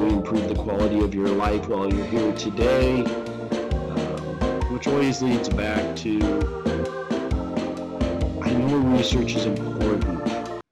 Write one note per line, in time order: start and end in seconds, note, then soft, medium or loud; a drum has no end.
0.00 0.78 C4 medium
0.00 0.78 D#4 soft
0.00 0.33 A4 medium
0.10 1.42 F1 medium
0.10 1.42 F2 medium
0.10 kick medium
0.10 closed hi-hat medium
0.35 0.98 F2 medium
0.35 0.98 D#3 soft
0.35 0.48 A3 medium
0.35 0.48 D#4 medium
0.35 0.48 F4 medium
0.35 0.48 C5 medium
0.35 snare medium
0.35 closed hi-hat medium
0.39 0.99 A3 medium
0.55 kick medium
0.55 closed hi-hat medium
0.80 0.93 A3 medium
0.80 0.93 D#4 medium
0.80 0.93 F4 medium
0.80 0.94 C5 medium
0.80 kick medium
0.80 snare loud
0.80 closed hi-hat medium
1.00 kick loud
1.00 closed hi-hat medium
1.25 1.38 A3 medium
1.25 1.38 D#4 medium
1.25 1.38 F4 medium
1.25 1.39 C5 medium
1.25 snare loud
1.25 closed hi-hat medium
1.46 1.69 F2 soft
1.46 1.69 D#3 soft
1.46 1.70 A3 soft
1.46 1.73 G4 medium
1.46 kick medium
1.46 crash medium
1.72 2.16 D4 medium
1.72 2.78 F4 medium
1.72 2.85 A4 medium
1.90 3.67 A#1 medium
1.90 3.67 A#2 medium
1.90 kick medium
1.90 crash medium
2.15 2.44 A#2 medium
2.15 2.45 A3 soft
2.15 2.28 A#3 medium
2.15 2.28 D4 medium
2.15 2.45 D4 medium
2.15 2.28 F4 medium
2.15 2.28 A4 medium
2.15 2.29 D5 medium
2.15 snare medium
2.15 ride medium
2.36 ride medium
2.60 2.73 A#3 medium
2.60 2.73 D4 medium
2.60 2.73 F4 medium
2.60 2.73 A4 medium
2.60 2.74 D5 loud
2.60 kick medium
2.60 snare loud
2.60 ride medium
2.81 3.26 D4 medium
2.81 3.68 F4 medium
2.81 3.47 A#4 loud
2.81 kick loud
2.81 ride medium
3.05 3.18 A#3 medium
3.05 3.18 D4 medium
3.05 3.18 F4 medium
3.05 3.18 A4 medium
3.05 3.18 D5 medium
3.05 snare loud
3.05 ride medium
3.26 3.49 A#2 soft
3.26 3.49 A3 soft
3.26 3.49 D4 medium
3.26 ride medium
3.50 3.63 A#3 medium
3.50 3.63 D4 medium
3.50 3.63 F4 medium
3.50 4.83 F#4 medium
3.50 3.63 A4 medium
3.50 4.82 C5 medium
3.50 3.64 D5 medium
3.50 snare medium
3.50 ride medium
3.70 5.46 D#2 medium
3.70 5.46 D#3 medium
3.70 4.38 D#3 soft
3.70 4.38 F#3 medium
3.70 4.39 C4 medium
3.70 kick loud
3.70 ride medium
3.95 4.08 C4 medium
3.95 4.08 D#4 medium
3.95 4.08 F#4 medium
3.95 4.08 A#4 medium
3.95 4.08 D#5 medium
3.95 snare loud
3.95 ride medium
4.17 ride medium
4.41 4.60 D#3 medium
4.41 4.60 F#3 soft
4.41 4.54 C4 loud
4.41 4.60 C4 medium
4.41 4.54 D#4 medium
4.41 4.54 F#4 medium
4.41 4.54 A#4 medium
4.41 4.54 C5 loud
4.41 4.60 C6 medium
4.41 kick medium
4.41 snare loud
4.41 ride medium
4.60 4.84 A#5 medium
4.60 kick loud
4.60 ride medium
4.86 4.99 C4 medium
4.86 4.99 D#4 medium
4.86 4.99 F#4 medium
4.86 4.99 A#4 medium
4.86 4.99 C5 medium
4.86 5.05 F#5 medium
4.86 snare loud
4.86 ride medium
5.06 5.29 F5 medium
5.06 ride medium
5.31 5.44 C4 medium
5.31 5.44 D#4 medium
5.31 5.44 F#4 medium
5.31 5.44 A#4 medium
5.31 5.44 D#5 loud
5.31 snare loud
5.31 ride medium
5.51 5.83 E2 medium
5.51 7.28 E2 medium
5.51 7.27 E3 medium
5.51 5.83 E3 medium
5.51 5.83 A#3 medium
5.51 kick loud
5.51 ride medium
5.76 5.88 C4 medium
5.76 5.89 E4 medium
5.76 5.89 G4 medium
5.76 5.89 A#4 medium
5.76 5.89 E5 medium
5.76 snare loud
5.76 ride medium
5.96 ride medium
6.21 6.34 C4 medium
6.21 6.34 E4 medium
6.21 6.35 G4 medium
6.21 6.65 G4 medium
6.21 6.68 A#4 loud
6.21 6.34 A#4 medium
6.21 6.35 E5 medium
6.21 kick medium
6.21 snare loud
6.21 ride medium
6.41 kick loud
6.41 ride medium
6.66 6.84 E2 soft
6.66 6.84 E3 soft
6.66 6.84 A#3 medium
6.66 6.79 C4 medium
6.66 6.79 E4 medium
6.66 7.27 G4 medium
6.66 6.79 G4 medium
6.66 6.79 A#4 medium
6.66 7.10 C5 loud
6.66 6.79 C5 medium
6.66 snare loud
6.66 ride medium
6.85 ride medium
7.11 7.24 C4 medium
7.11 7.24 E4 medium
7.11 7.24 G4 medium
7.11 7.24 A#4 medium
7.11 7.30 C5 loud
7.11 7.24 E5 medium
7.11 snare loud
7.11 ride medium
7.31 9.08 F1 medium
7.31 9.08 F2 medium
7.31 7.75 C4 medium
7.31 7.75 D#4 medium
7.31 7.55 A4 loud
7.31 kick loud
7.31 ride medium
7.56 7.68 C4 medium
7.56 7.68 D#4 medium
7.56 7.69 F4 medium
7.56 7.77 G4 medium
7.56 7.69 A4 medium
7.56 7.69 D#5 medium
7.56 snare loud
7.56 ride medium
7.76 8.62 C4 medium
7.76 8.62 D#4 medium
7.76 8.18 A4 medium
7.76 ride medium
7.99 8.62 F2 medium
7.99 8.63 D#3 medium
7.99 8.63 A3 medium
7.99 8.13 C4 medium
7.99 8.13 D#4 medium
7.99 8.13 F4 medium
7.99 8.14 A4 medium
7.99 8.14 D5 medium
7.99 kick medium
7.99 snare loud
7.99 ride medium
8.21 kick loud
8.21 ride medium
8.46 8.59 C4 medium
8.46 8.59 D#4 medium
8.46 8.59 F4 medium
8.46 8.59 A4 medium
8.46 8.59 D5 medium
8.46 snare loud
8.46 ride medium
8.67 snare medium
8.82 mid tom medium
8.91 9.04 C4 medium
8.91 9.04 D#4 medium
8.91 9.04 F4 medium
8.91 9.04 A4 medium
8.91 9.04 C5 medium
8.96 snare loud
9.12 10.61 A#1 medium
9.12 10.61 A#2 medium
9.12 9.79 A#2 medium
9.12 9.78 D3 medium
9.12 9.79 A3 medium
9.12 kick loud
9.12 splash medium
9.35 9.48 A#3 medium
9.35 9.48 D4 medium
9.35 9.49 F4 medium
9.35 9.48 A4 medium
9.35 9.48 D5 medium
9.35 snare loud
9.35 ride medium
9.56 10.44 D4 medium
9.56 10.03 F4 medium
9.56 ride medium
9.60 10.05 A#4 medium
9.80 10.00 A#2 soft
9.80 10.01 D3 soft
9.80 10.01 A3 medium
9.80 9.94 A#3 medium
9.80 9.94 D4 medium
9.80 9.94 F4 medium
9.80 9.94 A4 medium
9.80 9.94 C5 loud
9.80 kick loud
9.80 snare loud
9.80 ride medium
10.01 10.61 F4 medium
10.01 10.49 A4 medium
10.01 10.49 D5 medium
10.01 kick loud
10.01 ride medium
10.25 10.39 A#3 medium
10.25 10.39 D4 medium
10.25 10.39 F4 medium
10.25 10.39 A4 medium
10.25 10.39 F5 medium
10.25 snare loud
10.25 ride medium
10.45 ride medium
10.50 10.61 A4 medium
10.50 10.61 D#5 loud